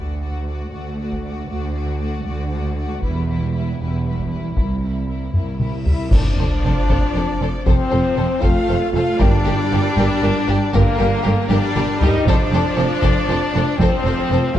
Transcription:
Already playing: cello section D2, double bass section D2, viola section A3, french horn section A3 F#4, violin section F#4 D5
0.21 viola section A3, violin section F#4 D5
0.46 viola section A3, violin section F#4 D5
0.71 cello section D2, double bass section D2, viola section A3, violin section F#4 D5
0.97 viola section A3, violin section F#4 D5
1.11 taiko
1.23 viola section A3, violin section F#4 D5
1.48 cello section D2, double bass section D2, viola section A3, violin section F#4 D5
1.74 viola section A3, violin section F#4 D5
1.99 viola section A3, violin section F#4 D5
2.25 cello section D2, double bass section D2, viola section A3, violin section F#4 D5
2.50 viola section A3, violin section F#4 D5
2.76 viola section A3, violin section D5
2.80 violin section F#4
3.01 double bass section E1, cello section E2, viola section G3, french horn section B3 G4, violin section E4 B4, taiko
3.28 viola section G3, violin section E4 B4
3.53 viola section G3, violin section E4 B4
3.78 double bass section E1, cello section E2, viola section G3, violin section E4 B4
4.05 viola section G3, violin section E4 B4
4.18 taiko
4.32 viola section G3, violin section E4 B4
4.55 cello section C2, double bass section C2, viola section G3, french horn section A#3 E4, violin section E4 A#4, taiko, cymbal swell
4.82 viola section G3, violin section E4 A#4
5.08 viola section G3, violin section E4 A#4
5.33 cello section C2, double bass section C2, viola section G3, violin section E4 A#4, taiko low-mid
5.58 viola section G3, violin section E4 A#4, taiko mid
5.84 viola section G3, french horn section E4, violin section E4 A#4 E5, taiko low
6.10 double bass section F1, cello section F2, viola section F3, french horn section D4, violin section A4 C5 D5, concert bass drum, taiko, crash, sub drop
6.38 double bass section F1, cello section F2, violin section A4 C5
6.63 double bass section F1, cello section F2, violin section A4 C5
6.88 double bass section F1, cello section F2, violin section A4 C5, taiko
7.15 double bass section F1, cello section F2, violin section A4 C5
7.41 double bass section F1, cello section F2, violin section A4 C5
7.64 double bass section F1, cello section F2, viola section F3, french horn section C4, violin section A4 C5, taiko
7.68 violin section C5
7.90 double bass section F1, cello section F2, violin section A4 C5
8.16 double bass section F1, cello section F2, violin section A4 C5
8.41 double bass section F1, cello section F2, viola section A3, french horn section F4, violin section A4 C5 F5, taiko
8.68 double bass section F1, cello section F2, violin section A4 C5
8.92 double bass section F1, cello section F2, viola section A3, french horn section F4, violin section A4 C5 F5
9.19 double bass section G1, timpani G2, cello section G2, viola section G3, french horn section D4, violin section G4 A#4 D5, taiko
9.44 double bass section G1, cello section G2, violin section G4 A#4
9.72 double bass section G1, cello section G2, violin section G4 A#4
9.97 double bass section G1, cello section G2, violin section G4 A#4, taiko
10.22 double bass section G1, cello section G2, violin section G4 A#4
10.47 double bass section G1, cello section G2, violin section G4 A#4
10.72 double bass section G1, cello section G2, viola section D3, french horn section A#3, violin section G4 A#4, taiko
10.98 double bass section G1, cello section G2, violin section G4 A#4
11.23 double bass section G1, cello section G2, violin section G4 A#4
11.49 double bass section G1, cello section G2, viola section G3, french horn section D4, violin section G4 A#4 D5, taiko high
11.76 double bass section G1, cello section G2, violin section G4 A#4, taiko mid
12.00 double bass section G1, cello section G2, viola section G3, french horn section D#4, violin section G4 A#4 D#5, taiko low
12.26 double bass section F1, cello section F2, viola section F3, french horn section D4, violin section A4 C5 D5, taiko
12.52 double bass section F1, cello section F2, violin section A4 C5, taiko rim
12.76 double bass section F1, cello section F2, violin section A4 C5
13.02 double bass section F1, cello section F2, violin section A4 C5, taiko
13.27 double bass section F1, cello section F2, violin section A4 C5
13.53 double bass section F1, cello section F2, violin section A4 C5
13.77 double bass section F1, cello section F2, viola section F3, french horn section C4, violin section C5, taiko
13.81 violin section A4 C5
14.04 double bass section F1, cello section F2, violin section A4 C5
14.29 double bass section F1, cello section F2, violin section A4 C5
14.53 cello section F2, viola section A3, violin section F5, taiko

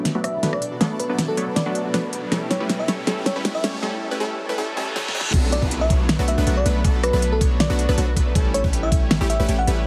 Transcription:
Already playing: ambient pad B2 F#3 D4 A4 D5, supersaw synth F#3 A3 B3 D4 C#5, harp A3 B3 D4 E4 F#4, riser
0.05 snare, closed hi-hat
0.15 supersaw synth F#3 A3 B3 D4 F#4, harp F#4
0.24 harp D4, fm electric piano E5, cross-stick, closed hi-hat
0.34 harp B3
0.43 supersaw synth F#3 A3 B3 D4 B4, harp B3, snare, closed hi-hat
0.53 harp D4, fm electric piano D5, cross-stick
0.62 closed hi-hat
0.72 harp F#4
0.81 supersaw synth F#3 A3 B3 D4 A4, harp D4, snare, closed hi-hat
0.91 harp B3
0.99 harp B3, fm electric piano B4, closed hi-hat
1.09 supersaw synth F#3 A3 B3 D4 B4, harp D4
1.19 snare, closed hi-hat
1.28 harp F#4, fm electric piano A4
1.37 supersaw synth F#3 A3 B3 D4 C#5, harp D4, closed hi-hat
1.47 harp B3
1.56 harp B3, fm electric piano D5, snare, closed hi-hat
1.66 supersaw synth F#3 A3 B3 D4 F#4, harp D4
1.75 closed hi-hat
1.85 harp F#4
1.94 supersaw synth F#3 A3 B3 D4 B4, harp D4, snare, closed hi-hat
2.04 harp B3
2.13 harp B3, closed hi-hat
2.23 harp D4
2.31 ambient pad A2 G3 B3 A4, supersaw synth G3 A3 C#4 E4 A4, snare, closed hi-hat
2.41 harp G4
2.50 harp E4, fm electric piano C#5, snare, closed hi-hat
2.60 supersaw synth G3 A3 C#4 E4 B4, harp C#4
2.69 harp C#4, snare, closed hi-hat
2.79 harp E4, fm electric piano E5
2.88 supersaw synth G3 A3 C#4 E4 C#5, snare, closed hi-hat
2.98 harp G4
3.07 supersaw synth G3 A3 C#4 E4 A4, snare, closed hi-hat
3.17 harp G4
3.26 harp E4, fm electric piano C#5, snare, closed hi-hat
3.36 supersaw synth G3 A3 C#4 E4 B4, harp C#4
3.45 harp C#4, snare, closed hi-hat
3.55 harp E4, fm electric piano E5
3.64 supersaw synth G3 A3 C#4 E4 C#5, snare, closed hi-hat
3.73 harp G4
3.83 supersaw synth G3 A3 C#4 E4 A4
4.11 supersaw synth G3 A3 C#4 E4 B4
4.20 supersaw synth G3 A3 C#4 E4 A4
4.49 supersaw synth G3 A3 C#4 E4 B4
4.58 supersaw synth G3 A3 C#4 E4 A4, reverse cymbal
4.77 supersaw synth G3 A3 C#4 E4 A4
4.96 supersaw synth G3 A3 C#4 E4 A4, snare
5.08 snare
5.15 supersaw synth G3 A3 C#4 E4 A4
5.21 snare
5.33 808-style bass B1, supersaw synth F#3 A3 B3 D4 A4, harp F#4, kick, closed hi-hat, crash, downlifter
5.43 harp D4
5.52 fm electric piano D5, closed hi-hat
5.62 808-style bass B1, supersaw synth F#3 A3 B3 D4 B4, harp B3, kick
5.71 harp A3, closed hi-hat
5.81 harp F#4, fm electric piano E5
5.90 808-style bass B1, supersaw synth F#3 A3 B3 D4 C#5, harp F#4, kick, closed hi-hat
6.00 harp D4
6.09 snare, closed hi-hat
6.19 808-style bass B1, supersaw synth F#3 A3 B3 D4 F#4, harp B3
6.28 harp A3, fm electric piano E5, closed hi-hat
6.38 808-style bass B1, supersaw synth F#3 A3 B3 D4 B4, harp F#4
6.47 808-style bass B1, supersaw synth F#3 A3 B3 D4 F#4, harp F#4, closed hi-hat
6.57 harp D4, fm electric piano D5
6.66 808-style bass B1, supersaw synth F#3 A3 B3 D4 B4, closed hi-hat
6.76 harp B3
6.84 808-style bass B1, supersaw synth F#3 A3 B3 D4 A4, harp A3, kick, closed hi-hat
6.94 harp F#4
7.03 harp F#4, fm electric piano B4, cross-stick, closed hi-hat
7.13 808-style bass B1, supersaw synth F#3 A3 B3 D4 B4, harp D4
7.22 closed hi-hat
7.32 harp B3, fm electric piano A4
7.41 808-style bass B1, supersaw synth F#3 A3 B3 D4 C#5, harp A3, kick, closed hi-hat
7.51 harp F#4
7.60 harp F#4, fm electric piano D5, snare, closed hi-hat
7.70 808-style bass B1, supersaw synth F#3 A3 B3 D4 F#4, harp D4
7.79 closed hi-hat
7.89 808-style bass B1, supersaw synth F#3 A3 B3 D4 B4, harp B3
7.98 808-style bass B1, supersaw synth F#3 A3 B3 D4 F#4, harp A3, closed hi-hat
8.08 harp F#4
8.16 808-style bass B1, supersaw synth F#3 A3 B3 D4 B4, harp F#4, kick, closed hi-hat
8.26 harp D4
8.35 808-style bass A1, supersaw synth G3 A3 C#4 E4 A4, kick, closed hi-hat
8.45 harp C#4
8.54 harp A3, fm electric piano C#5, closed hi-hat
8.64 808-style bass A1, supersaw synth G3 A3 C#4 E4 B4, harp G4, kick
8.73 harp G4, closed hi-hat
8.83 harp E4, fm electric piano E5
8.92 808-style bass A1, supersaw synth G3 A3 C#4 E4 C#5, kick, closed hi-hat
9.02 harp C#4
9.11 harp A3, snare, closed hi-hat
9.21 808-style bass A1, supersaw synth G3 A3 C#4 E4 G4, harp G4
9.29 harp G4, fm electric piano E5, closed hi-hat
9.39 808-style bass A1, supersaw synth G3 A3 C#4 E4 B4, harp E4
9.49 808-style bass A1, supersaw synth G3 A3 C#4 E4 G4, closed hi-hat
9.58 harp C#4, fm electric piano F#5
9.67 808-style bass A1, supersaw synth G3 A3 C#4 E4 B4, harp A3, closed hi-hat
9.77 harp G4

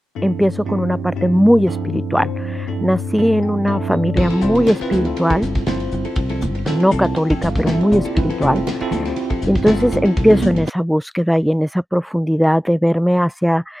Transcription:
0.15 tine electric piano G2 F3 C4 D4 E4 A4
0.66 tine electric piano G2 F3 C4 D4 E4 G4
1.15 tine electric piano G2 F3 C4 D4 E4 G4
1.67 tine electric piano G2 F3 C4 D4 E4 A4
2.16 tine electric piano G2 F3 C4 D4 E4 C5
2.67 tine electric piano G2 F3 C4 D4 E4 A4
3.17 tine electric piano G2 F3 C4 D4 E4 A4
3.43 tine electric piano G5
3.67 tine electric piano G2 F3 C4 D4 E4 A4 E5
3.93 tine electric piano D5
4.16 fretless electric bass G1, clean electric guitar F3 C4 E4 A4, tine electric piano C4 E4 F4 A4, kick, crash, muted conga
4.30 clean electric guitar F3 C4 E4 A4, ride
4.41 fretless electric bass F1, tine electric piano C4 E4 F4 C5, muted clean electric guitar stroke, hi-hat pedal
4.55 muted clean electric guitar stroke, ride
4.67 snare, ride, high conga
4.80 tine electric piano C4 E4 F4 B4, muted clean electric guitar stroke, muted fretless electric bass stroke, snare, ride
4.91 fretless electric bass D2, clean electric guitar F3 C4 E4 A4, snare, hi-hat pedal, muted conga, high conga
5.05 tine electric piano C4 E4 F4 A4, muted clean electric guitar stroke, ride
5.16 muted clean electric guitar stroke, ride, muted conga
5.30 clean electric guitar F3 C4 E4 A4, kick, ride
5.42 fretless electric bass G1, muted clean electric guitar stroke, snare, hi-hat pedal, muted conga
5.55 muted clean electric guitar stroke, kick, snare, ride
5.67 fretless electric bass G1, clean electric guitar F3 C4 E4 A4, tine electric piano C4 E4 F4 C5, snare, ride, high conga
5.80 muted clean electric guitar stroke, ride
5.91 fretless electric bass G1, hi-hat pedal
6.05 clean electric guitar C4 E4 A4, ride
6.16 fretless electric bass C2, kick, ride, muted conga
6.29 clean electric guitar F3 C4 E4 A4, ride
6.41 fretless electric bass G1, muted clean electric guitar stroke, hi-hat pedal, high conga
6.55 muted clean electric guitar stroke, ride
6.66 tine electric piano C4 E4 F4 A4, snare, ride
6.80 muted clean electric guitar stroke, ride
6.91 fretless electric bass C2, clean electric guitar F3 C4 E4 A4, tine electric piano A5, hi-hat pedal, muted conga
7.04 muted clean electric guitar stroke, ride
7.16 tine electric piano G5, muted clean electric guitar stroke, ride, muted conga
7.30 clean electric guitar F3 C4 E4 A4, kick, ride
7.42 fretless electric bass G1, tine electric piano F5, snare, hi-hat pedal, muted conga
7.56 fretless electric bass D2, muted clean electric guitar stroke, kick, snare, ride
7.66 fretless electric bass G1, clean electric guitar F3 C4 E4 A4, tine electric piano C4 E4 F4 A4 E5, snare, ride, high conga, low conga
7.80 muted clean electric guitar stroke, ride
7.91 fretless electric bass F1, tine electric piano C4 E4 F4 G4 D5, hi-hat pedal, high conga
8.05 clean electric guitar C4 E4 A4, ride
8.16 fretless electric bass G1, tine electric piano C4 E4 F4 B4, kick, ride, muted conga
8.30 clean electric guitar F3 C4 E4 A4, ride
8.41 fretless electric bass F1, tine electric piano C4 E4 F4 A4, muted clean electric guitar stroke, hi-hat pedal
8.55 muted clean electric guitar stroke, ride
8.67 snare, ride, high conga
8.80 tine electric piano C4 E4 F4 A4, muted clean electric guitar stroke, muted fretless electric bass stroke, ride
8.91 fretless electric bass D2, clean electric guitar F3 C4 E4 A4, snare, hi-hat pedal, muted conga, high conga
9.05 tine electric piano C4 E4 F4 G4, muted clean electric guitar stroke, snare, ride
9.16 muted clean electric guitar stroke, ride, muted conga
9.30 clean electric guitar F3 C4 E4 A4, kick, ride
9.41 fretless electric bass G1, muted clean electric guitar stroke, snare, hi-hat pedal, muted conga
9.55 muted clean electric guitar stroke, kick, snare, ride
9.66 fretless electric bass G1, clean electric guitar F3 C4 E4 A4, tine electric piano C4 E4 F4 A4, snare, ride, high conga
9.80 muted clean electric guitar stroke, ride
9.92 fretless electric bass G1, hi-hat pedal
10.05 clean electric guitar C4 E4 A4, ride
10.17 fretless electric bass C2, kick, ride, muted conga
10.30 clean electric guitar F3 C4 E4 A4, ride
10.42 fretless electric bass G1, hi-hat pedal, high conga
10.55 muted clean electric guitar stroke, ride
10.67 tine electric piano C4

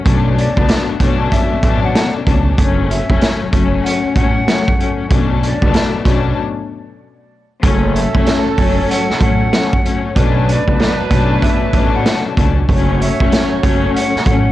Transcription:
0.04 upright bass B1, string section B2 F#3 A3 C#4 D4, kick, closed hi-hat
0.37 flute D5, closed hi-hat
0.56 upright bass C#2, string section B2 F#3 A3 B3 D4, kick
0.69 snare, closed hi-hat
0.89 muted upright bass stroke
1.00 upright bass B1, string section B2 F#3 A3 C#4 D4, kick, snare, closed hi-hat
1.31 flute E5, kick, closed hi-hat
1.52 muted upright bass stroke
1.62 upright bass A1, string section B2 F#3 A3 C#4 D4, kick, closed hi-hat
1.84 flute F#5
1.95 snare, closed hi-hat
2.26 upright bass C#2, string section B2 F#3 A3 C#4 D4, kick, closed hi-hat
2.57 upright bass F#1, string section F#3 A3 C#4, kick, closed hi-hat
2.90 flute E5, closed hi-hat
3.08 upright bass E1, string section F#3 A3 C#4, kick
3.22 snare, closed hi-hat
3.42 muted upright bass stroke
3.52 upright bass F#1, string section F#3 A3 C#4, kick, closed hi-hat
3.84 flute F#5, closed hi-hat
4.05 muted upright bass stroke
4.15 upright bass A1, string section F#3 A3 C#4, flute F#5, kick, closed hi-hat
4.46 string section F#3 A3 C#4, snare, closed hi-hat
4.68 kick
4.77 string section F#3 A3 C#4, closed hi-hat
5.09 upright bass B1, string section B2 F#3 A3 C#4 D4, kick, closed hi-hat
5.43 flute D5, closed hi-hat
5.61 upright bass C#2, string section B2 F#3 A3 B3 D4, kick
5.74 snare, closed hi-hat
5.94 muted upright bass stroke
6.05 upright bass B1, string section B2 F#3 A3 C#4 D4, kick, snare, closed hi-hat
7.62 upright bass F#1, string section F#3 A3 C#4, horn section F#3 C#4 A4, kick, closed hi-hat
7.95 flute E5, closed hi-hat
8.13 upright bass E1, string section F#3 A3 C#4, kick
8.27 snare, closed hi-hat
8.46 muted upright bass stroke
8.57 upright bass F#1, string section F#3 A3 C#4, kick, open hi-hat
8.89 flute F#5, closed hi-hat
9.10 muted upright bass stroke, snare
9.20 upright bass A1, string section F#3 A3 C#4, flute F#5, kick, closed hi-hat
9.52 string section F#3 A3 C#4, snare, closed hi-hat
9.73 kick
9.82 string section F#3 A3 C#4, closed hi-hat
10.14 upright bass B1, string section B2 F#3 A3 C#4 D4, horn section F#3 D4 B4, kick, closed hi-hat
10.48 flute D5, closed hi-hat
10.66 upright bass C#2, string section B2 F#3 A3 B3 D4, kick
10.79 snare, closed hi-hat
10.99 muted upright bass stroke
11.10 upright bass B1, string section B2 F#3 A3 C#4 D4, kick, snare, closed hi-hat
11.42 flute E5, kick, closed hi-hat
11.62 muted upright bass stroke
11.72 upright bass A1, string section B2 F#3 A3 C#4 D4, kick, closed hi-hat
11.95 flute F#5
12.06 snare, closed hi-hat
12.37 upright bass C#2, string section B2 F#3 A3 C#4 D4, kick, closed hi-hat
12.67 upright bass F#1, string section F#3 A3 C#4, horn section A3 F#4 C#5, kick, closed hi-hat
13.01 flute E5, closed hi-hat
13.19 upright bass E1, string section F#3 A3 C#4, kick
13.32 snare, closed hi-hat
13.52 muted upright bass stroke
13.62 upright bass F#1, string section F#3 A3 C#4, kick, closed hi-hat
13.95 flute F#5, closed hi-hat
14.15 muted upright bass stroke, snare
14.26 upright bass A1, string section F#3 A3 C#4, flute F#5, kick, closed hi-hat

